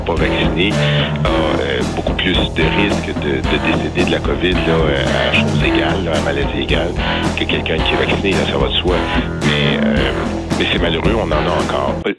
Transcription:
Already playing: E1 E2 B2
0.17 E1 E2 B2, kick, open hi-hat
0.21 E3
0.44 E2 B2, kick
0.70 D2 D3 A3 D4, snare, open hi-hat
1.00 D#2 D3 A3
1.25 E1 E2 B2 E3, kick, open hi-hat
1.54 E1 E2 B2, snare
1.80 E1 E2 B2, snare, open hi-hat
2.08 E1 E2 B2, kick
2.33 E1 E2 B2, kick, open hi-hat
2.60 E1 E2 B2 E3, kick
2.87 E1 E2 B2, snare, open hi-hat
3.16 E1 E2 B2
3.44 E1 E2 B2 E3, kick, open hi-hat
3.70 E1 E2 B2, snare
3.98 E1 E2 B2, snare, open hi-hat
4.24 E1 E2 B2, kick
4.52 E1 E2 B2 E3, kick, open hi-hat
4.79 C#2 E2 B2, kick
4.95 snare
5.04 D2 D3, snare, open hi-hat
5.09 A3 D4
5.33 F#2 D3 A3, snare
5.46 snare
5.59 E1 E2, kick, open hi-hat
5.63 B2 E3
5.88 E1 E2 B2, snare
6.13 E1 E2 B2, snare, clap, open hi-hat
6.42 E1 E2 B2, kick
6.68 E1, kick, open hi-hat
6.73 E2 B2
6.97 E1 E2 B2 E3, kick
7.24 E1 E2 B2, snare, clap, open hi-hat
7.50 E1 E2 B2
7.78 E1 E2 B2 E3, kick, open hi-hat
8.06 E1 E2 B2, snare
8.33 E1 E2 B2, snare, clap, open hi-hat
8.60 E1 E2 B2, kick
8.87 E1 E2 B2, kick, open hi-hat
8.91 E3
9.15 E2 B2, kick
9.41 D2 D3 A3, snare, clap, open hi-hat
9.46 D4
9.70 D2 D3 A3
9.96 E1 E2 B2 E3, kick, open hi-hat
10.24 E1 E2 B2, snare
10.50 E1 E2 B2, snare, clap, open hi-hat
10.78 E1 E2 B2, kick
11.04 E1 E2 B2, kick, open hi-hat
11.32 E1 E2 B2 E3, kick
11.47 snare
11.59 E1 E2, snare, clap, open hi-hat
11.63 B2
11.86 E1 E2 B2

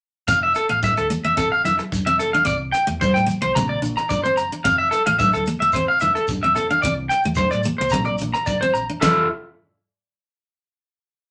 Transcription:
0.28 F1 C4 F5, kick, muted conga, shekere
0.43 E5
0.55 A4, cross-stick, closed hi-hat, shekere
0.69 A1 A3 F5, shekere
0.83 E5, kick, high conga, shekere
0.97 D2 A4, cross-stick, shekere
1.10 A#3, closed hi-hat, shekere
1.24 F1 A#3 E5
1.37 C4 A4, kick, cross-stick, muted conga, shekere
1.52 F5
1.65 F1 E4 E5, closed hi-hat, high conga, shekere
1.79 muted clean electric guitar stroke, cross-stick
1.92 E1, kick, muted conga, high conga, shekere
2.06 C4 E5, shekere
2.19 F1 A4, cross-stick, closed hi-hat, shekere
2.33 D4 F5
2.45 C2 C4 D5, kick, muted conga, shekere
2.72 G5, cross-stick, closed hi-hat, muted conga, shekere
2.87 E2 A3, shekere
3.01 C5, kick, high conga, shekere
3.14 A2 G5, cross-stick, shekere
3.26 A#3, closed hi-hat, shekere
3.42 C2 A#3 C5
3.55 A#1 C4 A#5, kick, cross-stick, muted conga, high conga, low conga, shekere
3.69 D5
3.82 A#1 D4, closed hi-hat, shekere
3.97 A#5, cross-stick
4.09 G1 D5, kick, muted conga, high conga, shekere
4.23 C4 C5, shekere
4.37 F#1 A#5, closed hi-hat, shekere
4.52 D4
4.64 F1 C4 F5, kick, muted conga, shekere
4.78 E5
4.91 A4, cross-stick, closed hi-hat, muted conga, shekere
5.06 A1 A3 F5, shekere
5.19 E5, kick, high conga, shekere
5.32 D2 A4, cross-stick, shekere
5.46 A#3, closed hi-hat, shekere
5.60 F1 A#3 E5
5.72 C4 C5, kick, cross-stick, muted conga, shekere
5.88 F5
6.00 F1 E4 E5, closed hi-hat, high conga, shekere
6.15 A4, cross-stick
6.28 E1, kick, muted conga, high conga, shekere
6.43 C4 E5, shekere
6.56 F1 A4, cross-stick, closed hi-hat, shekere
6.70 D4 F5
6.82 C2 C4 D5, kick, muted conga, shekere
7.09 G5, cross-stick, closed hi-hat, muted conga, shekere
7.24 E2 A3, shekere
7.35 C5, kick, high conga, shekere
7.51 A2 D5, cross-stick, shekere
7.63 A#3, closed hi-hat, shekere
7.78 C2 A#3 C5
7.90 A#1 A#5, kick, cross-stick, muted conga, high conga, low conga, shekere
7.94 C4
8.05 D5, shekere
8.18 A#1 D4, closed hi-hat, shekere
8.34 A#5, cross-stick, shekere
8.46 G1 D5, kick, muted conga, high conga, shekere
8.61 C4 C5
8.74 A#1 A#5, closed hi-hat, shekere
8.90 D4
9.01 F1 F3 F4 A4 E5, kick, snare, muted conga, shekere

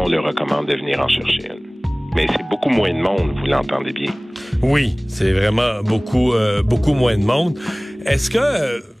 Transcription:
Already playing: G#3 B3 D#4 F#4
0.05 closed hi-hat
0.31 closed hi-hat
0.48 snare, clap, closed hi-hat
0.94 E1, closed hi-hat
1.21 closed hi-hat
1.40 closed hi-hat
1.84 F#1 A#5, kick, closed hi-hat
2.12 G#5, kick
2.27 F#5, clap, closed hi-hat
2.31 snare
2.72 E1 D#5, closed hi-hat
3.12 G#3
3.17 F#1 A#3, kick, closed hi-hat
3.21 C#4
3.25 F4
3.63 closed hi-hat
3.89 closed hi-hat
4.06 snare, clap, closed hi-hat
4.52 A#1, kick, closed hi-hat
4.79 closed hi-hat
4.98 closed hi-hat
5.26 kick
5.43 closed hi-hat
5.85 G#3 A#3, clap, closed hi-hat
5.89 C#4 G#4, snare
6.15 kick
6.31 closed hi-hat
6.58 A#1, kick
6.68 G#3
6.72 C#4, closed hi-hat
6.76 B1 D#4, kick
6.81 F#4
7.21 closed hi-hat
7.48 closed hi-hat
7.65 snare, clap, closed hi-hat
8.10 B1, kick, closed hi-hat
8.57 closed hi-hat

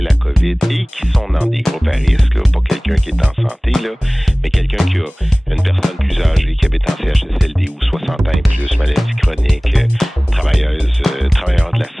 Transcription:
0.10 A#1, kick, closed hi-hat
0.36 A#1, kick, closed hi-hat
0.62 A#2, snare, clap, closed hi-hat
0.89 open hi-hat
1.03 A#1
1.15 kick, closed hi-hat
1.29 A#1
1.41 A#2, closed hi-hat
1.66 snare, clap, closed hi-hat
1.81 D#2
1.93 G#1, open hi-hat
2.08 A1, kick
2.19 A#1, kick, closed hi-hat
2.45 A#1, kick, closed hi-hat
2.70 snare, clap, closed hi-hat
2.86 C#2
2.97 kick, open hi-hat
3.12 A#1
3.23 A#2, kick, closed hi-hat
3.38 A#2
3.49 closed hi-hat
3.64 A#1
3.75 snare, clap, closed hi-hat
4.01 F1, open hi-hat
4.28 F#1, kick, closed hi-hat
4.54 F#1, kick, closed hi-hat
4.79 F#2, snare, clap, closed hi-hat
5.06 open hi-hat
5.21 A1
5.32 kick, closed hi-hat
5.47 F#1
5.58 F#2, closed hi-hat
5.83 snare, clap, closed hi-hat
5.99 C#2
6.10 E1, open hi-hat
6.25 F1, kick
6.36 F#1, kick, closed hi-hat
6.62 F#1, kick, closed hi-hat
6.88 snare, clap, closed hi-hat
7.03 G#1
7.15 kick, closed hi-hat
7.29 F#1
7.41 F#2, kick, closed hi-hat
7.55 F#2
7.67 closed hi-hat
7.81 A#1
7.93 high tom
8.08 mid tom
8.19 A1, mid tom
8.34 floor tom
8.45 A#1, kick, crash
8.60 closed hi-hat
8.71 A#1, closed hi-hat
8.86 closed hi-hat
8.96 A#2, snare, clap
9.12 closed hi-hat
9.23 kick, closed hi-hat
9.38 A#1, closed hi-hat
9.49 kick, closed hi-hat
9.64 A#1
9.75 A#2, kick, closed hi-hat
9.90 closed hi-hat
10.01 snare, clap
10.16 C#2
10.28 G#1, open hi-hat
10.42 A1, closed hi-hat
10.54 A#1, kick, closed hi-hat
10.80 A#1, closed hi-hat
10.94 closed hi-hat
11.05 snare, clap
11.21 C#2, closed hi-hat
11.32 kick, closed hi-hat
11.46 A#1, closed hi-hat
11.58 A#2, kick, closed hi-hat
11.73 A#2
11.84 closed hi-hat

